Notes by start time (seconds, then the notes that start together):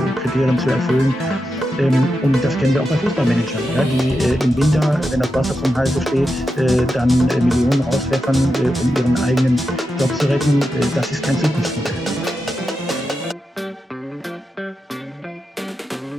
Already playing: E3 A3 B3 E4 G4 E5 A5
0.06 G3
0.17 cross-stick
0.27 E4
0.48 E3
0.58 F3, cross-stick
0.68 E4 B4, riser
0.79 F3
0.89 E3, cross-stick
0.99 C5
1.20 E3 E5
1.30 G3, cross-stick
1.61 B4, cross-stick
1.72 E3
1.82 F3
1.92 E4 A4
2.03 F3, cross-stick
2.13 E3
2.34 B4, cross-stick
2.44 E3
2.55 G3
2.65 C5
2.75 cross-stick
2.86 B4
2.96 E3
3.06 F3, cross-stick
3.17 E4
3.27 F3 A4
3.37 E3
3.48 cross-stick
3.58 G4
3.68 E3
3.79 G3, cross-stick
3.99 E3 B3, kick, snare, closed hi-hat, riser, shekere
4.08 E1 E3 E4, closed hi-hat, shekere
4.20 E2 G3, open hi-hat, shekere
4.30 E1, cross-stick, shekere
4.38 B5, kick, snare, closed hi-hat, shekere
4.51 E1 E5, closed hi-hat, shekere
4.61 E1 E3, cross-stick, open hi-hat, shekere
4.72 E1 F3, closed hi-hat, shekere
4.82 E4, kick, snare, closed hi-hat, shekere
4.92 F3, closed hi-hat, shekere
5.03 E1 E3, cross-stick, open hi-hat, shekere
5.13 E1, closed hi-hat, shekere
5.24 kick, snare, closed hi-hat, shekere
5.34 E1 E3, cross-stick, closed hi-hat, shekere
5.44 E1 G3, open hi-hat, shekere
5.55 E1, closed hi-hat, shekere
5.65 kick, snare, closed hi-hat, shekere
5.75 E1, cross-stick, closed hi-hat, shekere
5.86 E2 E3, open hi-hat, shekere
5.96 E1 F3, closed hi-hat, shekere
6.06 E4, kick, cross-stick, snare, closed hi-hat, shekere
6.15 E1 F3, closed hi-hat, shekere
6.27 E1 E3, open hi-hat, shekere
6.37 E1, closed hi-hat, shekere
6.47 kick, cross-stick, snare, closed hi-hat, shekere
6.58 E3, closed hi-hat, shekere
6.68 E1 G3, open hi-hat, shekere
6.78 E1, cross-stick, shekere
6.89 kick, snare, closed hi-hat, shekere
6.99 E1, closed hi-hat, shekere
7.10 E1 E3, open hi-hat, shekere
7.20 E1 F3, cross-stick, closed hi-hat, shekere
7.30 E4, kick, snare, closed hi-hat, shekere
7.41 E1 F3, closed hi-hat, shekere
7.51 E2 E3, cross-stick, open hi-hat, shekere
7.61 E1, closed hi-hat, shekere
7.71 kick, snare, closed hi-hat, shekere
7.82 E1 E3, closed hi-hat, shekere
7.92 E1 G3, cross-stick, open hi-hat, shekere
8.02 E1, closed hi-hat, shekere
8.13 kick, snare, closed hi-hat, shekere
8.23 cross-stick, closed hi-hat, shekere
8.34 E1 E3, open hi-hat, shekere
8.44 E1 F3, closed hi-hat, shekere
8.54 E4, kick, snare, closed hi-hat, shekere
8.65 E1 F3, cross-stick, closed hi-hat, shekere
8.75 E1 E3, open hi-hat, shekere
8.86 E1, closed hi-hat, shekere
8.96 kick, cross-stick, snare, closed hi-hat, shekere
9.06 E1 E3, closed hi-hat, shekere
9.16 E2 G3, open hi-hat, shekere
9.27 E1, closed hi-hat, shekere
9.37 kick, cross-stick, snare, closed hi-hat, shekere
9.48 E1, closed hi-hat, shekere
9.58 E1 E3, open hi-hat, shekere
9.68 E1 F3, cross-stick, shekere
9.79 E4, kick, snare, closed hi-hat, shekere
9.89 F3, closed hi-hat, shekere
9.99 E1 F3, open hi-hat, shekere
10.09 E1 E4, cross-stick, closed hi-hat, shekere
10.20 kick, snare, closed hi-hat, shekere
10.30 E1 E4, closed hi-hat, shekere
10.41 E2 D3, cross-stick, open hi-hat, shekere
10.51 E1, closed hi-hat, shekere
10.61 A3, kick, snare, closed hi-hat, shekere
10.70 E1 E3 D5, closed hi-hat, shekere
10.82 E2 G3, snare, open hi-hat, shekere
10.92 E1 E3, shekere
11.03 kick, snare, closed hi-hat, shekere
11.13 E1, closed hi-hat, shekere
11.24 E1 E3, snare, open hi-hat, shekere
11.34 E1 F3, closed hi-hat, shekere
11.44 E4, kick, snare, closed hi-hat, shekere
11.55 F3, closed hi-hat, shekere
11.65 E1 E3, snare, open hi-hat, shekere
11.75 E1, shekere
11.86 kick, snare, closed hi-hat, shekere
11.96 E1 E3, closed hi-hat, shekere
12.06 E1 G3, snare, open hi-hat, shekere
12.17 E1 E3, closed hi-hat, shekere
12.27 kick, snare, closed hi-hat, shekere
12.37 E1, closed hi-hat, shekere
12.48 E2 E3, snare, open hi-hat, shekere
12.58 E1 F3, closed hi-hat, shekere
12.68 E4, kick, snare, closed hi-hat, shekere
12.79 E1 F3, closed hi-hat, shekere
12.89 E1 E3, snare, open hi-hat, shekere
12.99 E1, closed hi-hat, shekere
13.10 kick, snare, closed hi-hat, shekere
13.20 E3, closed hi-hat, shekere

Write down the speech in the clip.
Kriterium zu erfüllen. Ähm, und das kennen wir auch bei Fußballmanagern, ja, die äh, im Winter, wenn das Wasser zum Halse steht, äh, dann äh, Millionen rauspfeffern, äh, um ihren eigenen Job zu retten. Äh, das ist kein Zukunftsmodell.